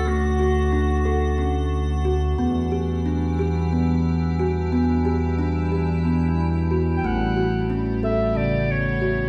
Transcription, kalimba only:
\new Staff \with { instrumentName = "Kalimba" } { \time 7/8 \key e \dorian \tempo 4 = 90 a8 fis'8 d'8 a'8 cis'4 fis'8 | b8 g'8 d'8 g'8 b4 fis'8 | b8 g'8 d'8 g'8 b4 fis'8 | a8 fis'8 cis'8 a'8 cis4 fis'8 | }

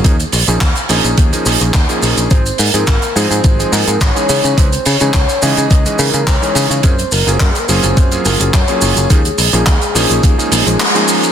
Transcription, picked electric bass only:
\new Staff \with { instrumentName = "Picked electric bass" } { \clef bass \time 4/4 \key ees \dorian \tempo 4 = 106 ees,16 r16 bes,,16 bes,,16 ees,16 r16 bes,,16 bes,,16 ees,16 r16 bes,,16 bes,,16 ees,16 r16 bes,,16 bes,,16 | aes,,16 r16 aes,16 aes,16 aes,,16 r16 aes,16 aes,16 aes,,16 r16 aes,16 aes,16 aes,,16 r16 des16 des16 | des,16 r16 des16 des16 des,16 r16 des16 des16 des,16 r16 des16 des16 des,16 r16 des16 des16 | ges,16 r16 ges,,16 ges,,16 ges,16 r16 ges,,16 ges,,16 ges,16 r16 ges,,16 ges,,16 ges,16 r16 ges,,16 ges,,16 |
ees,16 r16 bes,,16 bes,,16 ees,16 r16 bes,,16 bes,,16 ees,16 r16 bes,,16 bes,,16 r4 | }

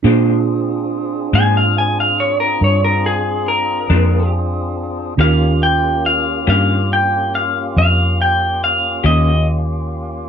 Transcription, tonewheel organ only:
\new Staff \with { instrumentName = "Tonewheel organ" } { \time 12/8 \key ees \major \tempo 4. = 47 <c' d' f' aes'>1. | <bes des' f' g'>1. | }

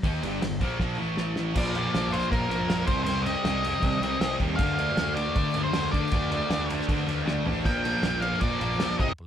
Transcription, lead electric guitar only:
\new Staff \with { instrumentName = "Lead electric guitar" } { \time 4/4 \key bes \major \tempo 4 = 157 r1 | d''4. c''8 bes'4. c''8 | c''8 ees''2. r8 | f''4. d''4~ d''16 c''8. d''8~ |
d''4. r2 r8 | g''4. f''8 d''4. ees''8 | }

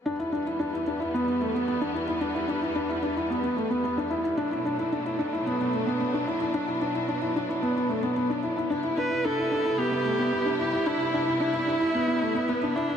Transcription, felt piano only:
\new Staff \with { instrumentName = "Felt piano" } { \time 4/4 \key e \minor \tempo 4 = 111 d'16 e'16 d'16 e'16 d'16 e'16 d'16 e'16 b16 b16 a16 b16 b16 d'16 e'16 e'16 | d'16 e'16 d'16 e'16 d'16 e'16 d'16 e'16 b16 b16 a16 b16 b16 d'16 e'16 e'16 | d'16 e'16 d'16 e'16 d'16 e'16 d'16 e'16 b16 b16 a16 b16 b16 d'16 e'16 e'16 | d'16 e'16 d'16 e'16 d'16 e'16 d'16 e'16 b16 b16 a16 b16 b16 d'16 e'16 e'16 |
d'16 e'16 d'16 e'16 d'16 e'16 d'16 e'16 b16 b16 a16 b16 b16 d'16 e'16 e'16 | d'16 e'16 d'16 e'16 d'16 e'16 d'16 e'16 b16 b16 a16 b16 b16 d'16 e'16 e'16 | }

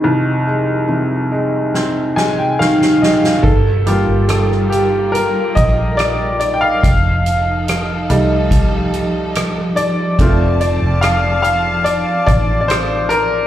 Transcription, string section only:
\new Staff \with { instrumentName = "String section" } { \time 4/4 \key f \mixolydian \tempo 4 = 71 << { r1 | <bes f'>1 | <ees' a'>1 | <c' a''>1 | } \\ { r1 | g1 | f1~ | f1 | } >> }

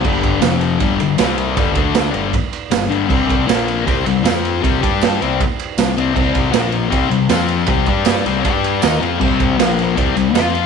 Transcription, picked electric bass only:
\new Staff \with { instrumentName = "Picked electric bass" } { \clef bass \time 4/4 \key c \major \tempo 4 = 157 g,,4 f,,4 g,,8 g,,8 c,4 | g,,8 d,4 g,,8 r4 g,,8 g,,8 | c,4 bes,,4 c,8 c,8 f,4 | c,8 g,4 c,8 r4 c,8 c,8 |
c,4 bes,,4 c,8 c,8 f,4 | c,8 g,4 c,8 g,4 ees,8 f,8 | c,4 bes,,4 c,8 c,8 f,4 | }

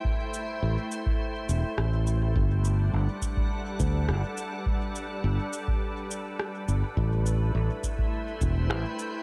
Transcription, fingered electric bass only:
\new Staff \with { instrumentName = "Fingered electric bass" } { \clef bass \time 4/4 \key a \dorian \tempo 4 = 104 r4 a,,8 r4 e,,8 a,,4 | g,,4 g,,8 r4 d,8 g,,8 r8 | r4 g,,8 r2 g,,8 | a,,4 a,,8 r4 e,,8 a,,8 r8 | }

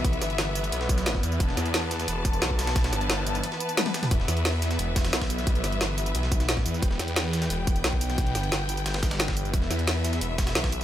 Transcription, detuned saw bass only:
\new Staff \with { instrumentName = "Detuned saw bass" } { \clef bass \time 4/4 \key e \minor \tempo 4 = 177 b,,8 g,,4. b,,4. e,8 | e,,8 e,4. e,,4 b,,4~ | b,,8 g,,4. r2 | e,,8 e,4. e,,4 b,,4~ |
b,,8 g,,4. b,,4. e,8 | e,,8 e,4. e,,4 b,,4~ | b,,8 g,,4. g,,2 | e,,8 e,4. e,,4 b,,4 | }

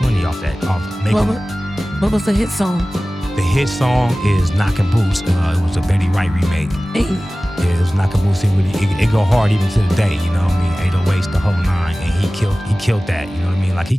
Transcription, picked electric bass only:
\new Staff \with { instrumentName = "Picked electric bass" } { \clef bass \time 4/4 \key g \dorian \tempo 4 = 103 g,,8 r8 g,8 r16 g,,8. g,,8. d,8 r16 | g,,8 r8 g,8 r16 g,,8. g,,8. d,8 r16 | g,,8 r8 g,8 r16 g,,8. g,,8. d,8 r16 | g,,8 r8 g,8 r16 g,,8. g,,8. d,8 r16 |
g,,8 r8 g,8 r16 g,,8. g,,8. d,8 r16 | g,,8 r8 g,8 r16 g,,16 r2 | }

